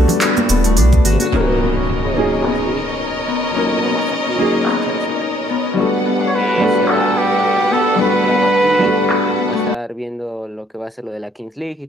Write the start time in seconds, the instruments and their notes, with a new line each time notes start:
Already playing: grand piano G3 B3 D4 F#4 A4, harp A3 B3 D4 F#4
0.08 open hi-hat, low conga, shaker
0.21 harp B3, clap, open hi-hat, shaker
0.37 harp F#4, high conga, shaker
0.49 sub bass D1, harp B3, open hi-hat, shaker
0.64 harp A3, open hi-hat, shaker
0.77 sub bass B1, harp D4, open hi-hat, shaker
0.93 kick, shaker
1.04 sub bass G1, harp F#4, open hi-hat, shaker
1.20 harp F#4, open hi-hat, high conga, shaker
1.29 grand piano F#3 C#4, harp A#3, string section A#4 C#5 D#5, impact
1.34 grand piano D#4 A#4
1.48 shaker
1.60 harp B3
1.75 harp C#4, open hi-hat, shaker
2.04 harp D#4, shaker
2.13 grand piano F#3 C#4, harp A#3
2.17 grand piano D#4 G#4
2.43 harp B3, clap
2.59 harp D#4
2.87 harp D#4
2.99 harp D#4
3.27 harp B3
3.43 harp C#4
3.52 grand piano F#3 C#4, harp A#3
3.57 grand piano D#4 A#4
3.83 harp B3
3.99 harp C#4
4.26 harp D#4
4.35 grand piano F#3 C#4, harp A#3
4.39 grand piano D#4 G#4
4.66 harp B3, clap
4.82 harp D#4
5.08 harp D#4, open hi-hat
5.21 harp D#4, open hi-hat
5.49 harp B3, open hi-hat
5.65 harp C#4
5.74 grand piano G3 B3 D4, harp A3, open hi-hat
5.78 string section G3 A4 B4 F#5, grand piano F#4 A4
6.04 harp B3, open hi-hat, shaker
6.20 harp D4
6.27 flugelhorn C#5
6.35 flugelhorn B4
6.48 harp F#4
6.57 grand piano G3 B3 D4, harp A3
6.62 grand piano A4 F#5
6.87 harp B3, flugelhorn A4, clap
7.03 harp F#4
7.16 flugelhorn G4, shaker
7.31 harp F#4
7.43 harp F#4, open hi-hat
7.71 harp B3, flugelhorn A4, shaker
7.86 harp D4
7.96 grand piano G3 B3 D4, harp A3
8.00 grand piano F#4 A4, flugelhorn B4
8.27 harp B3, shaker
8.42 harp D4
8.70 harp F#4
8.79 grand piano G3 B3 D4, harp A3, shaker
8.83 grand piano F#4 A4
9.09 harp B3, clap, open hi-hat
9.25 harp F#4
9.38 harp B3, open hi-hat, shaker
9.53 harp A3, open hi-hat
9.65 harp A3, open hi-hat, shaker